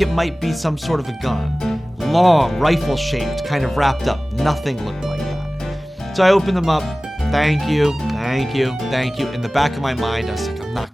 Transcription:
0.00 upright bass C2, steel-string acoustic guitar C3 G3 A#3 D#4 G4 D5
0.42 steel-string acoustic guitar C3 G3 A#3 D#4 G4
0.82 steel-string acoustic guitar C3 G3 A#3 D#4 G4
1.05 steel-string acoustic guitar G5
1.20 upright bass D2, steel-string acoustic guitar D3 A3 C4 F#4 A4 F#5
1.60 upright bass A#1, steel-string acoustic guitar D3 A3 C4 F#4 A4
2.00 upright bass A1, steel-string acoustic guitar D3 A3 C4 F#4 A4 D5
2.24 steel-string acoustic guitar C5
2.40 upright bass G1, steel-string acoustic guitar D3 F3 A#3 D4 G4
2.65 steel-string acoustic guitar D5
2.80 steel-string acoustic guitar D3 F3 A#3 D4 G4 D5
3.20 steel-string acoustic guitar D3 F3 A#3 D4 G4 D5
3.44 steel-string acoustic guitar C5
3.59 upright bass C2, steel-string acoustic guitar C3 F3 A#3 F4 G4
3.84 steel-string acoustic guitar D5
3.99 steel-string acoustic guitar C3 F3 A#3 F4 G4 D5
4.38 steel-string acoustic guitar C3 F3 A#3 F4 G4 D5
4.63 steel-string acoustic guitar B4
4.78 upright bass G1, steel-string acoustic guitar D3 F3 B3 D4 G4
5.02 steel-string acoustic guitar D5
5.18 steel-string acoustic guitar D3 F3 B3 D4 G4 D5
5.60 steel-string acoustic guitar D3 F3 B3 D4 G4
5.98 upright bass C2, steel-string acoustic guitar C3 G3 A#3 D#4 G4
6.39 steel-string acoustic guitar C3 G3 A#3 D#4 G4
6.63 steel-string acoustic guitar F5
6.79 steel-string acoustic guitar C3 G3 A#3 D#4 G4 D#5
7.04 steel-string acoustic guitar G5
7.18 upright bass D2, steel-string acoustic guitar D3 A3 C4 F#4 A4 F#5
7.44 steel-string acoustic guitar G5
7.59 steel-string acoustic guitar D3 A3 C4 F#4 A4 A5
7.85 steel-string acoustic guitar A#5
7.99 steel-string acoustic guitar D3 A3 C4 F#4 A4 A5
8.24 steel-string acoustic guitar F#5
8.38 upright bass A#1, steel-string acoustic guitar D3 F3 A#3 D4 A4 G5
8.65 steel-string acoustic guitar F#5
8.79 steel-string acoustic guitar D3 F3 A#3 D4 A4 F5
9.03 steel-string acoustic guitar D#5
9.17 steel-string acoustic guitar D3 F3 A#3 D4 A4 D5
9.43 steel-string acoustic guitar C5
9.57 upright bass D#2, steel-string acoustic guitar D#3 G3 A#3 D4 G4 A#4
9.83 steel-string acoustic guitar G4
9.97 steel-string acoustic guitar D#3 G3 A#3 D4 G4 A4
10.22 steel-string acoustic guitar F#4
10.36 steel-string acoustic guitar D#3 G3 A#3 D4 G4
10.62 steel-string acoustic guitar A4
10.76 upright bass C2, steel-string acoustic guitar C3 G3 A#3 D#4 G4 A#4

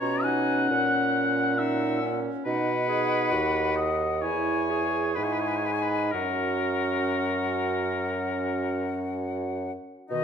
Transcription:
Already playing: bassoon B2, french horn C#4, clarinet F4, oboe C#5, flute A#5
0.23 clarinet D#4, oboe F#5, flute G#5
0.70 bassoon A#2, clarinet C#4, flute F#5
1.57 french horn C#4, clarinet D#4, oboe E5, flute F#5
2.02 clarinet C#4
2.45 bassoon B2, clarinet D#4, french horn D#4, oboe B4, flute F#5
2.88 clarinet G#4
3.32 bassoon D#2, clarinet F#4
3.76 oboe D#5
4.22 bassoon E2, clarinet E4, french horn E4, oboe C#5, flute G#5
4.70 clarinet G#4
5.15 bassoon G#2, french horn E4, oboe B4, flute G#5
5.24 oboe C#5
5.32 oboe B4
5.40 oboe C#5
5.47 oboe B4
5.57 oboe C#5
5.65 french horn D#4, oboe B4
5.72 oboe C#5
5.81 oboe B4
6.12 bassoon F#2, french horn C#4, clarinet F#4, oboe A#4, flute F#5
10.10 bassoon B2, clarinet D#3, oboe D#4, french horn F#4, flute D#5

